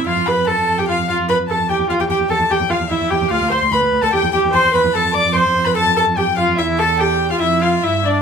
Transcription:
<<
  \new Staff \with { instrumentName = "Violin" } { \time 4/4 \key f \lydian \tempo 4 = 147 f''8 b''8 a''8. g''16 f''8 f''8 b''8 a''8 | g''8 f''16 g''16 g''8 a''8 g''8 f''8 e''8 g''8 | f''8 c'''8 b''8. a''16 g''8 g''8 c'''8 b''8 | a''8 d'''8 c'''8. b''16 a''8 a''8 g''8 f''8 |
e''8 a''8 g''8. f''16 e''8 f''8 e''8 d''8 | }
  \new Staff \with { instrumentName = "Violin" } { \time 4/4 \key f \lydian f''8 b''8 a''8. g''16 f''8 f''8 b''8 a''8 | g''8 f''16 g''16 g''8 a''8 g''8 f''8 e''8 g''8 | f''8 c'''8 b''8. a''16 g''8 g''8 c'''8 b''8 | a''8 d'''8 c'''8. b''16 a''8 a''8 g''8 f''8 |
e''8 a''8 g''8. f''16 e''8 f''8 e''8 d''8 | }
  \new Staff \with { instrumentName = "Viola" } { \time 4/4 \key f \lydian f'8 b'8 a'8. g'16 f'8 f'8 b'8 a'8 | g'8 f'16 g'16 g'8 a'8 g'8 f'8 e'8 g'8 | f'8 c''8 b'8. a'16 g'8 g'8 c''8 b'8 | a'8 d''8 c''8. b'16 a'8 a'8 g'8 f'8 |
e'8 a'8 g'8. f'16 e'8 f'8 e'8 d'8 | }
  \new Staff \with { instrumentName = "Cello" } { \clef bass \time 4/4 \key f \lydian f,16 f,16 f,16 f,16 f,16 f,16 f,16 f,16 f,16 f,16 f,16 f,16 f,16 f,16 f,16 f,16 | e,16 e,16 e,16 e,16 e,16 e,16 e,16 e,16 e,16 e,16 e,16 e,16 e,16 e,16 e,16 e,16 | d,16 d,16 d,16 d,16 d,16 d,16 d,16 d,16 e,16 e,16 e,16 e,16 e,16 e,16 e,16 e,16 | f,16 f,16 f,16 f,16 f,16 f,16 f,16 f,16 f,16 f,16 f,16 f,16 f,16 f,16 f,16 f,16 |
e,2 f,4 g,4 | }
>>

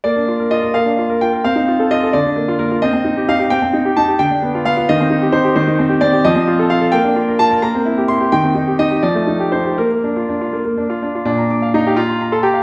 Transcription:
\new Staff \with { instrumentName = "Grand piano" } { \time 6/8 \key bes \major \tempo 4. = 87 << { d''4 ees''8 f''4 g''8 | f''4 ees''8 d''4 bes'8 | ees''4 f''8 g''4 a''8 | g''4 f''8 ees''4 c''8 |
c''4 d''8 ees''4 f''8 | g''4 a''8 bes''4 c'''8 | g''4 ees''8 d''4 c''8 | bes'4. r4. |
d'4 ees'16 g'16 f'8. a'16 g'8 | } \\ { bes16 d'16 f'16 bes'16 f'16 bes'16 bes16 d'16 f'16 bes'16 f'16 bes'16 | c'16 ees'16 f'16 a'16 f'16 a'16 d16 d'16 bes16 f'16 bes16 f'16 | c'16 c'16 ees'16 g'16 ees'16 g'16 c'16 c'16 ees'16 g'16 ees'16 g'16 | d16 d'16 b16 f'16 b16 f'16 ees16 c'16 ees'16 g'16 ees'16 g'16 |
ees16 ees'16 c'16 g'16 c'16 g'16 f16 c'16 f'16 a'16 f'16 a'16 | bes16 d'16 f'16 bes'16 f'16 bes'16 bes16 c'16 e'16 g'16 e'16 g'16 | ees16 c'16 ees'16 g'16 ees'16 g'16 f16 a16 ees'16 g'16 ees'16 g'16 | bes16 bes16 d'16 f'16 d'16 f'16 bes16 bes16 d'16 f'16 d'16 f'16 |
bes,16 bes''16 d'''16 f''16 bes''16 f''16 bes''16 c'''16 bes''16 c'''16 bes''16 f''16 | } >> }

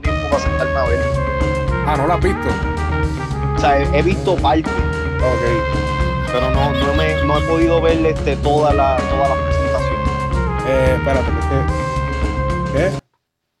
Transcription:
<<
  \new Staff \with { instrumentName = "Trumpet" } { \time 4/4 \key ees \mixolydian \tempo 4 = 111 ees''8 des''4. c''4 bes'16 aes'8 aes'16 | g'16 bes'8 bes'16 g'16 bes'8 g'16 aes'4. r8 | r8 bes'4 c''2 ees''8 | des''2. r4 |
ees''8 des''4. c''4 bes'16 aes'8 bes'16~ | bes'8. g'8. c''2 r8 | }
  \new Staff \with { instrumentName = "Clean electric guitar" } { \clef bass \time 4/4 \key ees \mixolydian ees8 g16 ees8 r8 c8 des16 ees8 f8 ees8 | ees8 g16 ees8 des8 c8 des16 ees8 f8 ees8 | ees8 g16 ees8 des8 c8 des16 ees8 f8 ees8 | des8 g16 ees8 des8 c8 des16 ees8 f8 ees8 |
ees8 g16 ees8 des8 c8 des16 r8 f8 ees8 | ees8 g16 ees8 des8 c8 des16 ees8 f8 ees8 | }
  \new Staff \with { instrumentName = "Fingered electric bass" } { \clef bass \time 4/4 \key ees \mixolydian ees,16 r8 ees,8. ees16 r16 des,16 des,8. c,8 r16 des,16 | ees,8 ees,8. ees8 r16 des,8 r16 des,8. des8 | ees,16 r8 ees,8. ees16 r16 des,16 des,8. c,8 r16 des,16 | ees,8 ees,8. ees8 r16 des,8 r16 des,8. des8 |
ees,16 r8 ees,8. ees16 r16 des,16 des,8. c,8 r16 des,16 | ees,8 ees,8. ees8 r16 des,8 r16 des,8. des8 | }
  \new DrumStaff \with { instrumentName = "Drums" } \drummode { \time 4/4 <hh bd>8 <hh sn>16 bd16 hh8 <hho bd sn>16 sn16 hh8 <hh bd sn>16 hh16 <hh bd>8 hh8 | <hh bd>8 <hh sn>16 bd16 <hh sn>8 <hho bd>8 hh8 <hh bd sn>8 <hh bd>16 sn16 hho16 <hh sn>16 | <hh bd>8 <hh sn>16 bd16 <hh sn>8 <hho bd>8 <hh sn>8 <hh bd sn>16 <hh sn>16 <hh bd>8 hh8 | <hh bd>8 <hh sn>16 bd16 hh8 <hho bd>8 hh8 <hh bd sn>8 <hh bd sn>16 sn16 hho16 <hh sn>16 |
<hh bd>8 <hh sn>16 bd16 <hh sn>8 <hho bd sn>16 sn16 hh8 <hh bd sn>16 hh16 <hh bd sn>8 hh8 | <hh bd>8 <hh sn>16 bd16 hh8 <hho bd>8 hh16 sn16 <hh bd sn>8 <hh bd>16 sn16 hho16 <hh sn>16 | }
>>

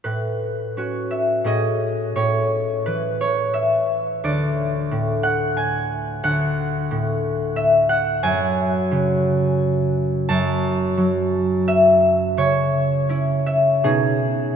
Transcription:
<<
  \new Staff \with { instrumentName = "Harp" } { \time 3/4 \key a \major \tempo 4 = 88 b'4. e''8 dis''4 | cis''4 b'8 cis''8 e''4 | d''4. fis''8 gis''4 | fis''2 e''8 fis''8 |
gis''2. | a''2 e''4 | cis''4. e''8 gis'4 | }
  \new Staff \with { instrumentName = "Harp" } { \clef bass \time 3/4 \key a \major a,4 <cis' fis'>4 <a, cis' gis'>4 | a,4 e2 | d,4 a,2 | d,4 a,2 |
fis,4 cis2 | fis,4 fis2 | cis4 <cis' e'>4 <b, cis' dis'>4 | }
>>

